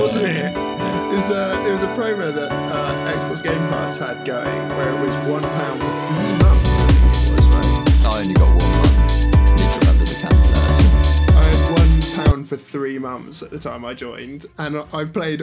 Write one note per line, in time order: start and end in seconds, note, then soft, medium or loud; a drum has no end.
0.00 2.86 B3 medium
0.00 3.92 A4 medium
0.00 2.26 D5 medium
0.00 6.42 F#5 medium
0.00 6.42 F#6 medium
0.55 0.69 A3 medium
0.55 0.69 D4 medium
0.55 0.69 G4 medium
0.55 2.26 G4 medium
0.55 0.69 A4 medium
0.55 0.69 B4 medium
0.79 0.90 A3 medium
0.79 0.90 D4 medium
0.79 0.90 G4 medium
0.79 0.90 A4 medium
0.79 0.90 B4 medium
0.93 1.14 A3 medium
0.93 1.14 D4 medium
0.93 1.14 G4 medium
0.93 1.14 A4 medium
0.93 1.14 B4 loud
1.17 1.30 A3 medium
1.17 1.30 D4 medium
1.17 1.30 G4 medium
1.17 1.30 A4 medium
1.17 1.30 B4 loud
1.53 1.74 A3 loud
1.53 1.74 D4 medium
1.53 1.74 G4 medium
1.53 1.74 A4 medium
1.53 1.74 B4 loud
1.77 1.91 A3 medium
1.77 1.91 D4 medium
1.77 1.91 G4 medium
1.77 1.91 A4 medium
1.77 1.91 B4 medium
2.26 11.73 D4 medium
2.50 2.65 D3 medium
2.50 2.65 D4 medium
2.50 2.65 E4 medium
2.50 2.65 F#4 medium
2.50 2.65 C#5 medium
2.50 riser medium
2.61 7.09 F#4 medium
2.61 7.09 C#5 medium
2.75 2.85 D3 medium
2.75 2.85 D4 medium
2.75 2.85 E4 medium
2.75 2.85 F#4 medium
2.75 2.85 C#5 medium
2.83 7.09 E5 medium
2.88 3.09 D3 medium
2.88 3.09 D4 medium
2.88 3.09 E4 medium
2.88 3.09 F#4 medium
2.88 3.09 C#5 loud
3.12 3.25 D3 medium
3.12 3.25 D4 medium
3.12 3.25 E4 medium
3.12 3.25 F#4 medium
3.12 3.25 C#5 medium
3.48 3.69 D3 loud
3.48 3.69 D4 medium
3.48 3.69 E4 medium
3.48 3.69 F#4 medium
3.48 3.69 C#5 loud
3.72 3.87 D3 medium
3.72 3.87 D4 medium
3.72 3.87 E4 medium
3.72 3.87 F#4 medium
3.72 3.87 C#5 medium
4.45 4.60 D3 medium
4.45 4.60 D4 medium
4.45 4.60 E4 medium
4.45 4.60 F#4 medium
4.45 4.60 C#5 loud
4.70 4.80 D3 medium
4.70 4.80 D4 medium
4.70 4.80 E4 medium
4.70 4.80 F#4 medium
4.70 4.80 C#5 medium
4.83 5.04 D3 medium
4.83 5.04 D4 medium
4.83 5.04 E4 medium
4.83 5.04 F#4 medium
4.83 5.04 C#5 loud
5.07 5.20 D3 medium
5.07 5.20 D4 medium
5.07 5.20 E4 medium
5.07 5.20 F#4 medium
5.07 5.20 C#5 medium
5.43 5.65 D3 loud
5.43 5.65 D4 medium
5.43 5.65 E4 medium
5.43 5.65 F#4 medium
5.43 5.65 C#5 loud
5.80 6.13 D3 loud
5.80 6.13 D4 medium
5.80 6.13 E4 medium
5.80 6.13 F#4 medium
5.80 6.13 B4 loud
6.16 6.30 B2 medium
6.16 6.30 D4 medium
6.16 6.30 E4 medium
6.16 6.30 F#4 medium
6.16 6.30 C#5 medium
6.40 6.63 B1 medium
6.40 6.55 B2 medium
6.40 6.55 D4 medium
6.40 6.55 F#4 medium
6.40 6.55 A4 medium
6.40 6.55 B4 loud
6.40 12.32 A5 medium
6.40 12.32 A6 medium
6.40 kick loud
6.40 closed hi-hat medium
6.40 crash loud
6.40 tambourine medium
6.40 impact medium
6.40 shaker soft
6.51 11.40 B4 medium
6.51 snare soft
6.51 closed hi-hat soft
6.65 6.75 B1 loud
6.65 6.75 B2 medium
6.65 6.75 D4 medium
6.65 6.75 F#4 medium
6.65 6.75 A4 medium
6.65 6.75 B4 medium
6.65 8.90 A5 medium
6.65 open hi-hat loud
6.65 tambourine medium
6.65 shaker medium
6.78 7.00 B1 medium
6.78 6.99 B2 medium
6.78 6.99 D4 medium
6.78 6.99 F#4 medium
6.78 6.99 A4 medium
6.78 6.99 B4 loud
6.78 snare soft
6.78 closed hi-hat medium
6.78 shaker soft
6.89 kick loud
6.89 snare loud
6.89 closed hi-hat medium
6.89 open hi-hat medium
6.89 shaker soft
7.02 7.36 B1 loud
7.02 7.15 B2 medium
7.02 7.15 D4 medium
7.02 7.15 F#4 medium
7.02 7.15 A4 medium
7.02 7.15 B4 loud
7.02 closed hi-hat soft
7.14 open hi-hat loud
7.14 tambourine medium
7.14 shaker medium
7.27 closed hi-hat medium
7.27 shaker soft
7.38 7.60 B1 loud
7.38 7.60 B2 loud
7.38 7.60 D4 medium
7.38 7.60 F#4 loud
7.38 7.60 A4 loud
7.38 7.60 B4 loud
7.38 kick loud
7.38 closed hi-hat medium
7.38 tambourine medium
7.38 shaker soft
7.51 snare soft
7.51 closed hi-hat soft
7.62 7.74 B1 loud
7.62 7.77 B2 medium
7.62 7.77 D4 medium
7.62 7.77 F#4 medium
7.62 7.77 A4 medium
7.62 7.77 B4 loud
7.62 open hi-hat loud
7.62 tambourine medium
7.62 shaker medium
7.76 closed hi-hat medium
7.76 shaker soft
7.86 kick loud
7.86 snare loud
7.86 closed hi-hat medium
7.86 tambourine medium
7.86 shaker soft
8.00 snare soft
8.00 closed hi-hat soft
8.11 snare soft
8.11 open hi-hat loud
8.11 tambourine medium
8.11 shaker medium
8.24 closed hi-hat medium
8.24 shaker soft
8.35 8.58 A1 medium
8.35 8.50 A3 medium
8.35 8.50 D4 medium
8.35 8.50 G4 medium
8.35 8.50 A4 medium
8.35 8.50 B4 loud
8.35 kick loud
8.35 closed hi-hat medium
8.35 tambourine medium
8.35 shaker soft
8.49 closed hi-hat soft
8.53 10.06 G5 medium
8.60 8.71 A1 medium
8.60 8.70 A3 medium
8.60 8.70 D4 medium
8.60 8.70 G4 medium
8.60 8.70 A4 medium
8.60 8.70 B4 loud
8.60 open hi-hat loud
8.60 tambourine medium
8.60 shaker medium
8.73 8.95 A1 medium
8.73 8.94 A3 loud
8.73 8.94 D4 medium
8.73 8.94 G4 medium
8.73 8.94 A4 medium
8.73 8.94 B4 loud
8.73 snare soft
8.73 closed hi-hat medium
8.73 shaker soft
8.84 kick loud
8.84 snare loud
8.84 closed hi-hat medium
8.84 tambourine medium
8.84 shaker soft
8.97 9.31 A1 loud
8.97 9.10 A3 medium
8.97 9.10 D4 medium
8.97 9.10 G4 medium
8.97 9.10 A4 medium
8.97 9.10 B4 loud
8.97 closed hi-hat soft
9.09 open hi-hat loud
9.09 tambourine medium
9.09 shaker medium
9.22 closed hi-hat medium
9.22 shaker soft
9.32 9.55 A1 loud
9.32 9.55 A3 loud
9.32 9.55 D4 loud
9.32 9.55 G4 loud
9.32 9.55 A4 loud
9.32 9.55 B4 loud
9.32 kick loud
9.32 closed hi-hat medium
9.32 tambourine medium
9.32 shaker soft
9.46 closed hi-hat soft
9.57 9.69 A1 loud
9.57 9.72 A3 medium
9.57 9.72 D4 medium
9.57 9.72 G4 medium
9.57 9.72 A4 medium
9.57 9.72 B4 loud
9.57 open hi-hat loud
9.57 tambourine medium
9.57 shaker medium
9.71 snare medium
9.71 closed hi-hat medium
9.71 shaker soft
9.82 kick loud
9.82 snare loud
9.82 closed hi-hat medium
9.82 tambourine medium
9.82 shaker soft
9.95 closed hi-hat soft
10.06 12.32 E4 medium
10.06 snare soft
10.06 open hi-hat loud
10.06 tambourine medium
10.06 shaker medium
10.20 closed hi-hat soft
10.20 shaker soft
10.25 12.32 C#5 medium
10.31 10.53 D2 medium
10.31 10.45 D3 medium
10.31 10.45 D4 medium
10.31 10.45 E4 medium
10.31 10.45 F#4 medium
10.31 10.45 C#5 loud
10.31 kick loud
10.31 closed hi-hat medium
10.31 tambourine medium
10.31 shaker soft
10.44 snare soft
10.44 closed hi-hat soft
10.55 10.66 D2 medium
10.55 10.65 D3 medium
10.55 10.65 D4 medium
10.55 10.65 E4 medium
10.55 10.65 F#4 medium
10.55 10.65 C#5 medium
10.55 open hi-hat loud
10.55 tambourine medium
10.55 shaker medium
10.68 10.90 D2 medium
10.68 10.90 D3 medium
10.68 10.90 D4 medium
10.68 10.90 E4 medium
10.68 10.90 F#4 medium
10.68 10.90 C#5 loud
10.68 snare soft
10.68 closed hi-hat medium
10.68 shaker soft
10.79 kick loud
10.79 snare loud
10.79 closed hi-hat medium
10.79 open hi-hat medium
10.79 shaker soft
10.93 11.26 D2 loud
10.93 11.05 D3 medium
10.93 11.05 D4 medium
10.93 11.05 E4 medium
10.93 11.05 F#4 medium
10.93 11.05 C#5 loud
10.93 closed hi-hat soft
11.03 open hi-hat loud
11.03 tambourine medium
11.03 shaker medium
11.16 12.32 F#5 medium
11.16 closed hi-hat medium
11.16 shaker soft
11.28 11.50 D2 loud
11.28 11.50 D3 loud
11.28 11.50 D4 loud
11.28 11.50 E4 loud
11.28 11.50 F#4 medium
11.28 11.50 C#5 loud
11.28 kick loud
11.28 closed hi-hat soft
11.28 tambourine medium
11.28 shaker soft
11.41 snare soft
11.41 closed hi-hat soft
11.53 11.65 D2 loud
11.53 11.67 D3 medium
11.53 11.67 D4 medium
11.53 11.67 E4 medium
11.53 11.67 F#4 medium
11.53 11.67 C#5 loud
11.53 open hi-hat loud
11.53 tambourine medium
11.53 shaker medium
11.66 closed hi-hat soft
11.66 shaker soft
11.76 kick loud
11.76 snare loud
11.76 closed hi-hat medium
11.76 tambourine medium
11.76 shaker soft
11.90 snare soft
11.90 closed hi-hat soft
12.01 snare soft
12.01 open hi-hat loud
12.01 tambourine medium
12.01 shaker medium
12.15 closed hi-hat medium
12.15 shaker soft
12.25 12.32 D2 loud
12.25 12.32 D3 medium
12.25 12.32 D4 medium
12.25 12.32 E4 medium
12.25 12.32 F#4 medium
12.25 12.32 C#5 loud
12.25 kick loud
12.25 closed hi-hat medium
12.25 tambourine medium
12.25 shaker soft